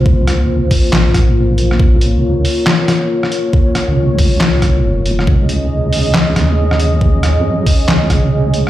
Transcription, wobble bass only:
X:1
M:4/4
L:1/16
Q:"Swing 16ths" 1/4=138
K:Bbm
V:1 name="Wobble bass" clef=bass
C,,3 D,,3 z2 B,,,2 B,,,6- | B,,,3 D,,3 z8 z2 | z3 D,,4- D,, C,,4 F,,,4 | D,,8- D,,2 E,,6- |
E,,3 F,,3 z2 D,,2 D,,6 |]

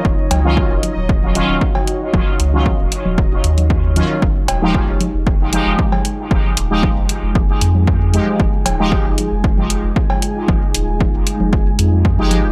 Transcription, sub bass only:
X:1
M:4/4
L:1/16
Q:1/4=115
K:Fphr
V:1 name="Sub bass" clef=bass
E,,, z D,,2 z E,,, z E,,,3 z E,,, z4 | E,,, z D,,2 z E,,, z E,,,2 z E,,4 z2 | F,,, z E,,,2 z F,,, z F,,,3 z F,,, z4 | F,,, z E,,,2 z F,,, z F,,,2 z F,,4 z2 |
F,,, z E,,,2 z F,,, z F,,,3 z F,,, z4 | F,,, z E,,,2 z F,,, z F,,,2 z F,,3 F,,, A,,, E,,, |]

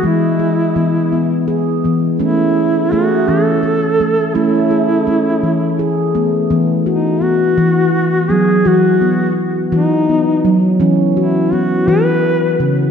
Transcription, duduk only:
X:1
M:6/8
L:1/8
Q:3/8=56
K:Bmix
V:1 name="Duduk"
E4 z2 | E2 F A3 | E4 z2 | z D F3 G |
F2 z D2 z | z E F B2 z |]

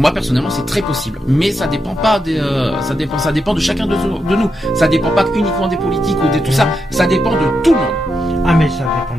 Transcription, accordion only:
X:1
M:3/4
L:1/8
Q:"Swing" 1/4=157
K:Bb
V:1 name="Accordion"
z2 [F,B,D] z [F,B,D] z | z2 [G,B,D] z [G,B,D] z | z2 [G,CE] z [G,CE] z | z2 [A,CF] z [A,CF] z |
z2 [B,DF] z [B,DF] z | z2 [B,DG] z [B,DG] z | z2 [CEG] z [CEG] z | z2 [A,CF] z [A,CF] z |]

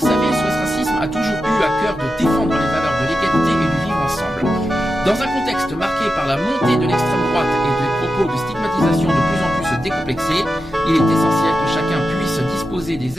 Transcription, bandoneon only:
X:1
M:4/4
L:1/8
Q:1/4=110
K:A
V:1 name="Bandoneon"
[B^d] [df]2 [fa] [df] [Ac]2 [Bd] | [ce] [ce]4- [ce] [Gc] [Bd] | [ce] [df]2 [fa] [cf] [ce]2 [Bd] | [Fc] [GB]4- [GB] [FB] [Ac] |
[Bd] [ce]2 [eg] [df] [ce] [Bd] [Ac]- | [Ac]6 z2 |]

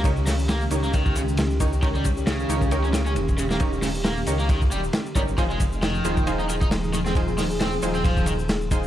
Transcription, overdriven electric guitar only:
X:1
M:4/4
L:1/16
Q:"Swing 16ths" 1/4=135
K:Ebmix
V:1 name="Overdriven electric guitar" clef=bass
z2 D, z B, z2 B, E,2 D, z4 z | E, G, z2 D,4 z D D, D z2 D, B, | z2 D, z B, z2 B, E, z G, z3 G, z | F, A, z2 E,4 z E E, E z2 E, C |
z2 E, z C z2 C F,2 E, z4 z |]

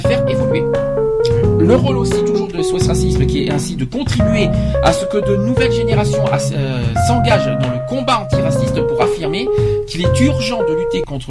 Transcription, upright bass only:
X:1
M:4/4
L:1/16
Q:"Swing 16ths" 1/4=87
K:Fm
V:1 name="Upright bass" clef=bass
B,,,3 z4 A,,, G,,,2 =B,,,2 z4 | C,,3 z4 _G,,, F,,,2 C,,2 z2 _C,,2 | B,,,3 z4 A,,, F,,,2 z6 | B,,,3 z4 A,,, z2 F,,,2 z4 |]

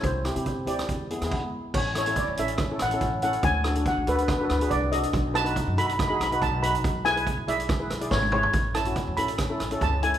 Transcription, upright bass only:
X:1
M:4/4
L:1/16
Q:1/4=141
K:A
V:1 name="Upright bass" clef=bass
=C,,3 =C,3 D,,2 E,,3 E,, z4 | A,,,4- A,,, E,, A,,,4 A,,,2 A,,,4 | D,,4- D,, A,,, D,,4 D,,2 =C,,4 | B,,,4- B,,, F,, B,,,4 B,,,2 B,,,4 |
B,,,4- B,,, B,,, B,,,4 B,,,2 G,,,4 | A,,,4- A,,, E,, A,,,4 A,,,2 C,,4 |]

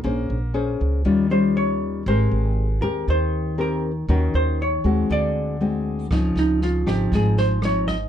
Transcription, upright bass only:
X:1
M:4/4
L:1/8
Q:1/4=119
K:Ab
V:1 name="Upright bass" clef=bass
B,,, B,,,2 D,, E,,4 | A,,, A,,,2 E,, E,,4 | E,, E,,2 E,, =D,,4 | D,, D,,2 A,,, A,,,4 |]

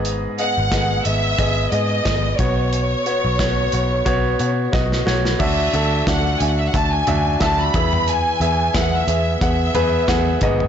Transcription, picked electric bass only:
X:1
M:4/4
L:1/16
Q:"Swing 16ths" 1/4=90
K:E
V:1 name="Picked electric bass" clef=bass
G,,,2 z G,,, G,,,2 G,,,2 G,,,2 G,,2 G,,,2 B,,,2- | B,,,2 z B,,, B,,,2 B,,,2 B,,,2 B,,2 B,,,2 B,,,2 | =D,,2 D,,2 D,,2 D,,2 D,,2 D,,2 D,,2 E,,2- | E,,2 E,,2 E,,2 E,,2 E,,2 E,,2 E,,2 G,,,2 |]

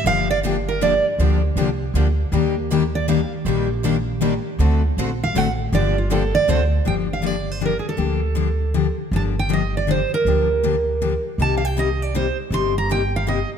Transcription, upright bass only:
X:1
M:3/4
L:1/8
Q:"Swing" 1/4=159
K:Gm
V:1 name="Upright bass" clef=bass
G,,,6 | D,,2 C,,2 D,,2 | E,,6 | B,,,6 |
D,,2 B,,,2 A,,,2 | G,,,4 D,,2 | G,,,6 | D,,6 |
G,,,6 | D,,6 | C,,6 | G,,,6 |]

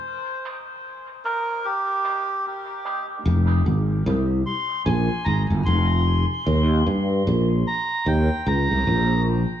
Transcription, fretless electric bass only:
X:1
M:4/4
L:1/16
Q:"Swing 16ths" 1/4=75
K:Fm
V:1 name="Fretless electric bass" clef=bass
z16 | F,,,2 A,,,2 C,,2 z2 B,,, z A,,, G,,, F,,,3 z | E,,2 G,,2 B,,,2 z2 E,, z D,, C,, B,,,3 z |]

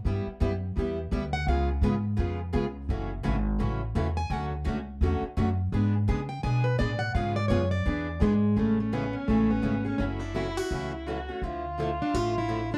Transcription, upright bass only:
X:1
M:4/4
L:1/8
Q:"Swing" 1/4=169
K:F#m
V:1 name="Upright bass" clef=bass
=G,, z F,,2 E,,2 D,,2 | C,,2 G,,2 ^E,,2 C,,2 | F,,,2 G,,,2 A,,,2 E,,2 | D,,2 C,,2 E,, z F,,2 |
G,,2 C,2 B,,2 A,,2 | G,,2 F,,2 E,,2 G,,2 | [K:A] A,,,4 A,,,2 G,,,2 | F,,,4 C,,4 |
D,,4 A,,,4 |]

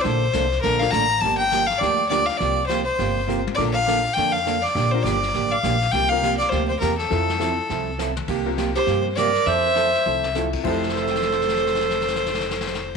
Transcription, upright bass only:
X:1
M:4/4
L:1/8
Q:"Swing" 1/4=204
K:F
V:1 name="Upright bass" clef=bass
B,,,2 C,,2 B,,,2 A,,,2 | G,,,4 D,,4 | C,,4 G,,,4 | B,,,4 F,,4 |
B,,,2 G,,,2 A,,,2 B,,,2 | C,,4 D,,2 E,,2 | F,,4 C,,4 | C,,4 G,,4 |
F,,4 C,,4 | F,,,8- | F,,,8 |]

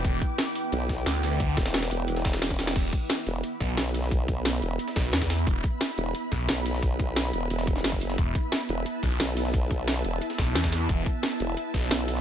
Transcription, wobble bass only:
X:1
M:4/4
L:1/8
Q:1/4=177
K:Em
V:1 name="Wobble bass" clef=bass
z4 B,,,2 z2 | z E,,,2 E,,, E,,,3 E,,, | z3 E,,, z2 B,,,2- | B,,,3 E,,, z4 |
z3 E,,, z2 B,,,2- | B,,,3 E,,, E,,,2 F,,,2 | z3 E,,, z2 B,,,2- | B,,,3 E,,, z4 |
z3 E,,, z2 B,,,2 |]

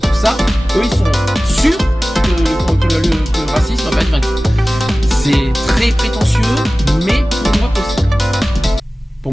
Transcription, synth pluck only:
X:1
M:4/4
L:1/16
Q:"Swing 16ths" 1/4=136
K:Gmix
V:1 name="Synth pluck"
d2 z d2 z d2 z d2 z d z e z | c2 z c2 z c2 z c2 z B z A z | G2 z G2 z G2 z G2 z G z A z | B2 z B2 z B2 z B2 z B z c z |
d2 z d2 z d2 z d2 z d z e z |]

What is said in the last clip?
tout ça. Eux, ils sont sûrs que le racisme va être vaincu. C'est très prétentieux, mais pour moi possible. Pour